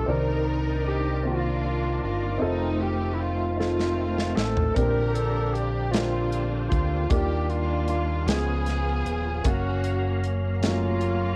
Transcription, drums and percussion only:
3.61 snare soft
3.79 snare soft
4.18 snare medium
4.37 snare medium
4.57 floor tom medium
4.76 kick medium
4.76 closed hi-hat medium
5.15 closed hi-hat soft
5.55 closed hi-hat soft
5.94 snare medium
5.94 closed hi-hat medium
6.32 closed hi-hat soft
6.72 kick medium
6.72 closed hi-hat soft
7.10 kick medium
7.10 closed hi-hat medium
7.50 closed hi-hat soft
7.88 closed hi-hat soft
8.28 snare medium
8.28 closed hi-hat medium
8.66 snare soft
8.66 closed hi-hat soft
9.06 closed hi-hat soft
9.44 kick medium
9.44 closed hi-hat medium
9.84 closed hi-hat soft
10.24 closed hi-hat soft
10.63 snare medium
10.63 closed hi-hat medium
11.01 closed hi-hat soft

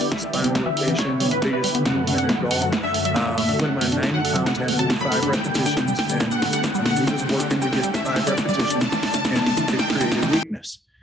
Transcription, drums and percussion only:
0.01 open hi-hat medium
0.12 kick loud
0.12 snare medium
0.12 closed hi-hat medium
0.33 open hi-hat loud
0.44 closed hi-hat medium
0.55 kick loud
0.55 snare medium
0.55 closed hi-hat medium
0.77 open hi-hat loud
0.88 closed hi-hat medium
0.99 kick loud
0.99 snare medium
0.99 closed hi-hat medium
1.20 open hi-hat loud
1.31 closed hi-hat medium
1.42 kick loud
1.42 snare medium
1.42 closed hi-hat medium
1.64 open hi-hat loud
1.75 closed hi-hat medium
1.85 kick loud
1.85 snare medium
1.85 closed hi-hat medium
2.07 open hi-hat loud
2.18 closed hi-hat medium
2.29 kick loud
2.29 snare medium
2.29 closed hi-hat medium
2.51 open hi-hat loud
2.62 closed hi-hat medium
2.72 kick loud
2.72 snare medium
2.72 closed hi-hat medium
2.94 open hi-hat loud
3.05 closed hi-hat medium
3.16 kick loud
3.16 snare medium
3.16 closed hi-hat medium
3.38 open hi-hat loud
3.49 open hi-hat medium
3.59 kick loud
3.59 snare medium
3.59 closed hi-hat medium
3.81 open hi-hat loud
3.92 closed hi-hat medium
4.03 kick loud
4.03 snare medium
4.03 closed hi-hat medium
4.25 open hi-hat loud
4.36 closed hi-hat medium
4.46 kick loud
4.46 snare medium
4.46 closed hi-hat medium
4.68 open hi-hat loud
4.79 closed hi-hat medium
4.90 kick loud
4.90 snare medium
4.90 closed hi-hat medium
5.12 open hi-hat loud
5.23 closed hi-hat medium
5.33 kick loud
5.33 snare medium
5.33 closed hi-hat medium
5.33 shaker medium
5.44 shaker soft
5.55 snare medium
5.55 open hi-hat loud
5.66 closed hi-hat medium
5.66 shaker medium
5.77 kick loud
5.77 snare medium
5.77 closed hi-hat medium
5.77 shaker medium
5.88 shaker soft
5.99 snare medium
5.99 open hi-hat loud
6.10 closed hi-hat medium
6.10 shaker medium
6.20 kick loud
6.20 snare medium
6.20 closed hi-hat medium
6.20 shaker medium
6.31 shaker soft
6.42 snare medium
6.42 open hi-hat loud
6.53 closed hi-hat medium
6.53 shaker medium
6.64 kick loud
6.64 snare medium
6.64 closed hi-hat medium
6.64 shaker medium
6.75 shaker soft
6.86 snare medium
6.86 open hi-hat loud
6.97 open hi-hat medium
6.97 shaker medium
7.07 kick loud
7.07 snare medium
7.07 closed hi-hat medium
7.07 shaker medium
7.18 shaker soft
7.29 snare medium
7.29 open hi-hat loud
7.40 closed hi-hat medium
7.40 shaker medium
7.51 kick loud
7.51 snare medium
7.51 closed hi-hat medium
7.51 shaker medium
7.62 shaker soft
7.73 snare medium
7.73 open hi-hat loud
7.84 closed hi-hat medium
7.84 shaker medium
7.94 kick loud
7.94 snare medium
7.94 closed hi-hat medium
7.94 shaker medium
8.05 shaker soft
8.16 snare medium
8.16 open hi-hat loud
8.27 closed hi-hat medium
8.27 shaker medium
8.38 kick loud
8.38 snare medium
8.38 closed hi-hat medium
8.38 shaker medium
8.49 shaker soft
8.60 snare medium
8.60 open hi-hat loud
8.70 closed hi-hat medium
8.70 shaker medium
8.81 kick loud
8.81 snare medium
8.81 closed hi-hat medium
8.81 shaker medium
8.92 snare medium
8.92 shaker soft
9.03 snare medium
9.03 open hi-hat loud
9.14 snare medium
9.14 closed hi-hat medium
9.14 shaker medium
9.25 kick loud
9.25 snare medium
9.25 closed hi-hat medium
9.25 shaker medium
9.36 snare medium
9.36 shaker soft
9.46 snare loud
9.46 open hi-hat loud
9.57 snare medium
9.57 closed hi-hat medium
9.57 shaker medium
9.68 kick loud
9.68 snare loud
9.68 closed hi-hat medium
9.68 shaker medium
9.79 snare medium
9.79 shaker soft
9.90 snare loud
9.90 open hi-hat loud
10.01 snare medium
10.01 closed hi-hat medium
10.01 shaker medium
10.12 kick loud
10.12 snare loud
10.12 closed hi-hat medium
10.12 shaker medium
10.23 snare medium
10.23 shaker soft
10.33 snare loud
10.33 open hi-hat loud

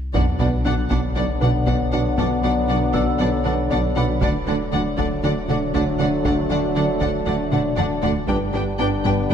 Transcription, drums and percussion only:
0.15 taiko medium
0.91 taiko medium
1.42 taiko mid soft
1.67 taiko medium
1.93 taiko mid soft
2.18 taiko medium
2.94 taiko medium
3.46 taiko mid soft
3.71 taiko medium
3.97 taiko mid medium
4.21 taiko medium
4.98 taiko medium
5.49 taiko mid soft
5.74 taiko medium
6.00 taiko mid medium
6.25 taiko loud
7.01 taiko medium
7.52 taiko mid medium
7.78 taiko low-mid medium
8.03 taiko low medium
8.28 taiko medium
9.05 taiko medium

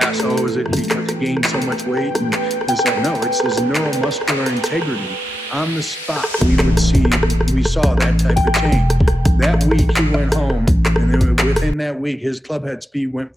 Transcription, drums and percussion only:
0.02 cross-stick soft
0.02 clap loud
0.02 closed hi-hat medium
0.20 cross-stick medium
0.20 closed hi-hat medium
0.30 open hi-hat soft
0.37 cross-stick soft
0.37 closed hi-hat medium
0.48 open hi-hat soft
0.66 cross-stick soft
0.73 cross-stick soft
0.73 closed hi-hat medium
0.77 closed hi-hat medium
0.79 closed hi-hat soft
0.84 closed hi-hat soft
0.88 cross-stick medium
0.88 clap medium
0.88 closed hi-hat soft
0.91 closed hi-hat medium
1.09 cross-stick medium
1.09 closed hi-hat medium
1.26 open hi-hat soft
1.37 cross-stick soft
1.44 clap loud
1.44 closed hi-hat medium
1.54 cross-stick medium
1.62 closed hi-hat medium
1.72 cross-stick medium
1.72 open hi-hat soft
1.80 closed hi-hat medium
1.97 cross-stick soft
2.15 cross-stick medium
2.15 closed hi-hat medium
2.33 cross-stick soft
2.33 clap medium
2.33 closed hi-hat medium
2.51 closed hi-hat medium
2.61 cross-stick medium
2.68 closed hi-hat medium
2.79 cross-stick medium
2.87 clap loud
2.87 closed hi-hat medium
2.97 cross-stick medium
3.04 closed hi-hat medium
3.15 open hi-hat soft
3.22 cross-stick medium
3.22 closed hi-hat medium
3.33 open hi-hat soft
3.40 cross-stick medium
3.46 cross-stick medium
3.52 cross-stick soft
3.57 cross-stick medium
3.57 closed hi-hat medium
3.75 clap medium
3.75 closed hi-hat medium
3.86 cross-stick medium
3.93 closed hi-hat medium
4.03 cross-stick medium
4.11 open hi-hat soft
4.21 cross-stick soft
4.28 clap loud
4.28 closed hi-hat medium
4.46 cross-stick medium
4.46 closed hi-hat medium
4.57 open hi-hat soft
4.64 cross-stick medium
4.64 closed hi-hat medium
4.82 cross-stick medium
6.16 cross-stick medium
6.23 cross-stick medium
6.34 cross-stick medium
6.41 kick loud
6.41 cross-stick medium
6.41 closed hi-hat medium
6.59 cross-stick medium
6.59 clap medium
6.59 open hi-hat soft
6.77 cross-stick medium
6.77 closed hi-hat medium
6.95 kick medium
6.95 open hi-hat medium
7.05 cross-stick medium
7.12 clap loud
7.12 closed hi-hat medium
7.23 cross-stick medium
7.30 closed hi-hat medium
7.41 cross-stick medium
7.48 closed hi-hat medium
7.65 cross-stick medium
7.83 kick loud
7.83 cross-stick medium
7.83 closed hi-hat medium
7.97 cross-stick medium
7.97 clap medium
7.97 open hi-hat soft
8.19 closed hi-hat medium
8.30 cross-stick medium
8.37 kick medium
8.37 open hi-hat medium
8.47 cross-stick medium
8.55 clap loud
8.55 closed hi-hat medium
8.65 cross-stick medium
8.72 open hi-hat medium
8.90 cross-stick medium
8.90 closed hi-hat medium
9.00 kick loud
9.08 cross-stick medium
9.08 closed hi-hat soft
9.25 kick loud
9.25 cross-stick medium
9.25 closed hi-hat medium
9.43 clap medium
9.43 open hi-hat soft
9.54 cross-stick medium
9.61 closed hi-hat medium
9.71 cross-stick medium
9.79 kick medium
9.79 open hi-hat medium
9.89 cross-stick soft
9.96 clap loud
9.96 closed hi-hat medium
10.14 cross-stick medium
10.32 cross-stick medium
10.32 closed hi-hat medium
10.50 cross-stick medium
10.67 kick loud
10.67 closed hi-hat medium
10.86 cross-stick medium
10.86 clap medium
10.86 open hi-hat soft
10.96 cross-stick medium
11.14 cross-stick medium
11.21 kick medium
11.21 open hi-hat medium
11.39 cross-stick medium
11.39 clap loud
11.39 closed hi-hat medium
11.56 cross-stick medium
11.56 open hi-hat medium

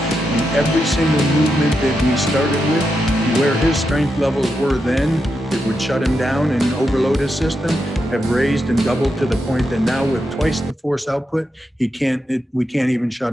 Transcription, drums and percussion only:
0.11 snare loud
0.11 ride loud
0.39 ride medium
0.65 ride medium
0.92 kick medium
0.92 ride medium
1.19 snare loud
1.19 ride loud
1.46 ride medium
1.72 kick loud
1.72 ride medium
2.00 kick medium
2.00 ride medium
2.27 snare loud
2.27 ride loud
2.53 ride medium
2.80 ride loud
3.08 kick medium
3.08 ride medium
3.35 snare loud
3.35 ride loud
3.62 kick medium
3.76 floor tom medium
3.88 kick loud
3.88 open hi-hat medium
4.43 snare medium
4.43 open hi-hat soft
4.70 kick medium
4.97 kick medium
4.97 open hi-hat soft
5.25 kick medium
5.51 snare loud
5.51 open hi-hat medium
6.05 kick loud
6.05 open hi-hat soft
6.60 snare loud
6.60 open hi-hat soft
6.88 kick medium
7.14 kick loud
7.14 open hi-hat soft
7.42 kick medium
7.68 snare loud
7.68 open hi-hat medium
7.96 kick medium
8.23 open hi-hat medium
8.77 snare medium
8.77 open hi-hat medium
9.05 kick medium
9.32 kick medium
9.32 open hi-hat soft
9.59 kick medium
9.87 snare loud
9.87 open hi-hat soft
10.41 kick loud
10.41 open hi-hat soft

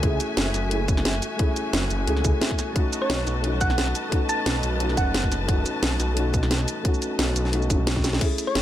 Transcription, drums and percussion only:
0.03 kick loud
0.03 closed hi-hat medium
0.20 closed hi-hat medium
0.20 shaker medium
0.37 snare loud
0.37 closed hi-hat medium
0.54 snare soft
0.54 closed hi-hat medium
0.54 shaker medium
0.71 closed hi-hat medium
0.88 kick loud
0.88 closed hi-hat medium
0.88 shaker medium
0.97 snare medium
1.05 snare loud
1.05 closed hi-hat medium
1.14 snare soft
1.22 closed hi-hat medium
1.22 shaker medium
1.39 kick loud
1.39 closed hi-hat medium
1.56 closed hi-hat medium
1.56 shaker medium
1.73 snare loud
1.73 closed hi-hat medium
1.90 closed hi-hat medium
1.90 shaker medium
2.07 closed hi-hat medium
2.17 snare soft
2.25 kick loud
2.25 closed hi-hat medium
2.25 shaker medium
2.41 snare loud
2.41 closed hi-hat medium
2.51 kick medium
2.51 snare soft
2.59 snare soft
2.59 closed hi-hat medium
2.59 shaker medium
2.76 kick loud
2.76 closed hi-hat medium
2.93 closed hi-hat medium
2.93 shaker medium
3.10 snare loud
3.10 closed hi-hat medium
3.27 snare soft
3.27 closed hi-hat medium
3.27 shaker medium
3.44 closed hi-hat medium
3.61 kick loud
3.61 closed hi-hat medium
3.61 shaker medium
3.70 snare medium
3.78 snare loud
3.78 closed hi-hat medium
3.87 snare soft
3.95 closed hi-hat medium
3.95 shaker medium
4.12 kick loud
4.12 closed hi-hat medium
4.29 closed hi-hat medium
4.29 shaker medium
4.46 snare loud
4.46 closed hi-hat loud
4.63 closed hi-hat medium
4.63 shaker medium
4.80 closed hi-hat medium
4.89 snare soft
4.97 kick loud
4.97 closed hi-hat medium
4.97 shaker medium
5.14 snare loud
5.14 closed hi-hat medium
5.23 kick medium
5.23 snare soft
5.32 snare soft
5.32 closed hi-hat medium
5.32 shaker medium
5.48 kick loud
5.48 closed hi-hat loud
5.66 closed hi-hat medium
5.66 shaker medium
5.83 snare loud
5.83 closed hi-hat loud
6.00 snare soft
6.00 closed hi-hat medium
6.00 shaker medium
6.17 closed hi-hat medium
6.34 kick loud
6.34 closed hi-hat medium
6.34 shaker medium
6.43 snare medium
6.51 snare loud
6.51 closed hi-hat medium
6.60 snare soft
6.68 closed hi-hat medium
6.68 shaker medium
6.85 kick loud
6.85 closed hi-hat loud
6.94 shaker soft
7.02 closed hi-hat medium
7.02 shaker medium
7.19 snare loud
7.19 closed hi-hat loud
7.36 closed hi-hat medium
7.36 shaker medium
7.45 snare soft
7.53 closed hi-hat medium
7.62 shaker soft
7.70 kick loud
7.70 closed hi-hat medium
7.70 shaker medium
7.87 snare loud
7.87 closed hi-hat loud
7.96 kick medium
7.96 snare medium
8.04 snare medium
8.04 closed hi-hat medium
8.04 shaker medium
8.13 snare medium
8.21 kick loud
8.21 closed hi-hat loud
8.21 crash loud
8.38 closed hi-hat medium
8.38 shaker medium
8.55 snare loud
8.55 closed hi-hat loud

